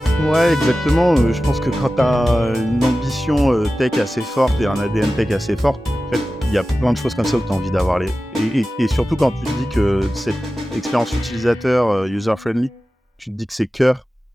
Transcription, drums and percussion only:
0.06 kick loud
0.06 hi-hat pedal medium
0.06 open hi-hat medium
0.34 hi-hat pedal medium
0.34 open hi-hat medium
0.61 snare loud
0.61 hi-hat pedal medium
0.61 open hi-hat loud
0.89 kick loud
0.89 hi-hat pedal medium
0.89 open hi-hat medium
1.16 kick medium
1.16 hi-hat pedal medium
1.16 open hi-hat loud
1.44 kick medium
1.44 hi-hat pedal medium
1.44 open hi-hat medium
1.72 snare medium
1.99 mid tom loud
2.13 floor tom loud
2.27 kick loud
2.27 closed hi-hat medium
2.55 closed hi-hat medium
2.81 snare loud
2.81 closed hi-hat medium
3.09 closed hi-hat medium
3.37 kick medium
3.37 closed hi-hat medium
3.65 kick medium
3.65 closed hi-hat medium
3.93 snare loud
3.93 closed hi-hat medium
4.21 open hi-hat medium
4.47 kick loud
4.47 closed hi-hat medium
4.76 closed hi-hat medium
5.02 snare loud
5.02 closed hi-hat medium
5.30 closed hi-hat medium
5.58 kick medium
5.58 closed hi-hat medium
5.85 kick medium
5.85 closed hi-hat medium
6.14 snare medium
6.14 closed hi-hat medium
6.42 kick medium
6.42 open hi-hat medium
6.69 kick loud
6.69 closed hi-hat medium
6.98 closed hi-hat medium
7.24 snare medium
7.24 closed hi-hat medium
7.52 closed hi-hat medium
7.79 kick medium
7.79 closed hi-hat medium
8.07 kick medium
8.07 closed hi-hat medium
8.35 snare loud
8.35 closed hi-hat medium
8.63 closed hi-hat medium
8.91 kick loud
8.91 closed hi-hat medium
9.19 closed hi-hat medium
9.45 snare medium
9.45 closed hi-hat medium
9.74 kick medium
9.74 closed hi-hat soft
10.01 kick medium
10.01 snare soft
10.15 snare soft
10.29 snare medium
10.43 snare medium
10.57 snare medium
10.71 snare medium
10.85 snare medium
10.98 snare medium
11.12 kick medium
11.12 snare medium
11.12 crash medium

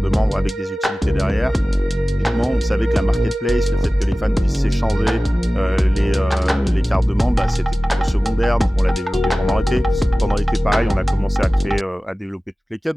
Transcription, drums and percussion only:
0.13 kick loud
0.13 closed hi-hat medium
0.31 closed hi-hat medium
0.49 closed hi-hat medium
0.84 clap loud
0.84 closed hi-hat medium
1.02 kick medium
1.02 closed hi-hat medium
1.20 closed hi-hat medium
1.30 kick medium
1.55 kick loud
1.55 closed hi-hat medium
1.73 closed hi-hat medium
1.91 closed hi-hat medium
2.08 closed hi-hat medium
2.26 clap loud
2.26 closed hi-hat medium
2.43 kick medium
2.43 closed hi-hat medium
2.61 closed hi-hat medium
2.96 kick loud
2.96 closed hi-hat medium
3.14 closed hi-hat medium
3.31 closed hi-hat medium
3.49 closed hi-hat medium
3.66 closed hi-hat medium
3.84 kick medium
3.84 closed hi-hat medium
4.02 closed hi-hat medium
4.12 kick medium
4.37 kick loud
4.37 closed hi-hat medium
4.55 closed hi-hat medium
4.72 closed hi-hat medium
4.90 closed hi-hat medium
5.08 clap loud
5.08 closed hi-hat medium
5.25 kick medium
5.25 closed hi-hat medium
5.43 closed hi-hat medium
5.78 kick loud
5.78 closed hi-hat medium
5.96 closed hi-hat medium
6.14 closed hi-hat medium
6.31 clap medium
6.31 closed hi-hat medium
6.37 closed hi-hat soft
6.42 closed hi-hat soft
6.46 clap loud
6.46 closed hi-hat soft
6.49 closed hi-hat medium
6.67 kick medium
6.67 closed hi-hat medium
6.84 closed hi-hat medium
6.95 kick medium
7.02 closed hi-hat soft
7.20 kick loud
7.20 closed hi-hat medium
7.20 low woodblock medium
7.37 closed hi-hat medium
7.37 low woodblock medium
7.41 low woodblock medium
7.44 low woodblock medium
7.48 low woodblock soft
7.53 closed hi-hat medium
7.53 low woodblock soft
7.66 low woodblock medium
7.73 closed hi-hat medium
7.84 low woodblock medium
7.91 clap loud
7.91 closed hi-hat medium
8.01 low woodblock medium
8.08 kick medium
8.08 closed hi-hat medium
8.26 closed hi-hat medium
8.26 low woodblock medium
8.43 low woodblock medium
8.61 kick loud
8.61 closed hi-hat medium
8.61 low woodblock medium
8.79 closed hi-hat medium
8.89 low woodblock medium
8.96 closed hi-hat medium
9.07 low woodblock medium
9.14 closed hi-hat medium
9.24 low woodblock medium
9.31 clap loud
9.31 closed hi-hat medium
9.49 kick medium
9.49 closed hi-hat medium
9.49 low woodblock medium
9.67 closed hi-hat medium
9.67 low woodblock medium
9.77 kick medium
9.85 low woodblock medium
10.02 kick loud
10.02 closed hi-hat medium
10.13 low woodblock medium
10.20 closed hi-hat medium
10.30 low woodblock medium
10.37 closed hi-hat medium
10.48 low woodblock medium
10.55 closed hi-hat medium
10.73 clap loud
10.73 closed hi-hat medium
10.73 low woodblock medium
10.90 kick medium
10.90 closed hi-hat medium
10.90 low woodblock medium
11.08 closed hi-hat medium
11.08 low woodblock medium
11.36 low woodblock medium
11.43 kick loud
11.43 closed hi-hat medium
11.53 low woodblock soft
11.60 closed hi-hat medium
11.71 low woodblock medium

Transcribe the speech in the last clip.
de membres avec des utilités derrière. Typiquement, on savait que la marketplace, le fait que les fans puissent s'échanger les, les cartes de membres, bah, c'était plutôt secondaire. Donc, on l'a développé pendant l'été. Pendant l'été, pareil, on a commencé à créer, à développer toutes les quêtes.